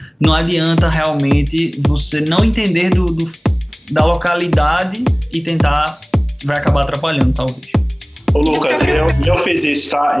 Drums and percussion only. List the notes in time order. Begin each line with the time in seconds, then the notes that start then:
0.24 kick, closed hi-hat, shaker
0.40 closed hi-hat
0.51 closed hi-hat, shaker
0.66 closed hi-hat, shaker
0.78 kick, closed hi-hat, shaker
0.93 closed hi-hat
1.04 closed hi-hat, shaker
1.20 closed hi-hat, shaker
1.31 kick, closed hi-hat, shaker
1.46 closed hi-hat
1.57 closed hi-hat, shaker
1.73 closed hi-hat, shaker
1.85 kick, closed hi-hat, shaker
2.00 closed hi-hat
2.12 closed hi-hat, shaker
2.26 closed hi-hat, shaker
2.38 kick, closed hi-hat, shaker
2.53 closed hi-hat
2.65 closed hi-hat, shaker
2.80 closed hi-hat, shaker
2.92 kick, closed hi-hat, shaker
3.07 closed hi-hat, shaker
3.19 closed hi-hat, shaker
3.34 closed hi-hat, shaker
3.46 kick, closed hi-hat, shaker
3.61 closed hi-hat
3.73 closed hi-hat, shaker
3.88 closed hi-hat, shaker
3.99 kick, closed hi-hat, shaker
4.14 closed hi-hat
4.26 closed hi-hat, shaker
4.41 closed hi-hat, shaker
4.53 kick, closed hi-hat, shaker
4.68 closed hi-hat
4.79 closed hi-hat, shaker
4.95 closed hi-hat, shaker
5.06 kick, closed hi-hat, shaker
5.22 closed hi-hat
5.33 closed hi-hat, shaker
5.48 closed hi-hat, shaker
5.60 kick, closed hi-hat, shaker
5.75 closed hi-hat
5.86 closed hi-hat, shaker
6.02 closed hi-hat, shaker
6.13 kick, closed hi-hat, shaker
6.29 closed hi-hat
6.40 closed hi-hat, shaker
6.55 closed hi-hat, shaker
6.67 kick, closed hi-hat, shaker
6.83 closed hi-hat
6.94 closed hi-hat, shaker
7.08 closed hi-hat, shaker
7.20 kick, closed hi-hat, shaker
7.35 closed hi-hat, shaker
7.48 closed hi-hat, shaker
7.63 closed hi-hat, shaker
7.74 kick, closed hi-hat, shaker
7.90 closed hi-hat
8.01 closed hi-hat, shaker
8.16 closed hi-hat, shaker
8.28 kick, closed hi-hat, shaker
8.43 closed hi-hat
8.55 closed hi-hat, shaker
8.70 closed hi-hat, shaker
8.81 kick, closed hi-hat, shaker
8.97 closed hi-hat
9.08 closed hi-hat, shaker
9.24 closed hi-hat, shaker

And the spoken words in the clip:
não adianta realmente você não entender do, do da localidade e tentar vai acabar atrapalhando, talvez. Ô, Lucas, eu, eu fiz isso, tá?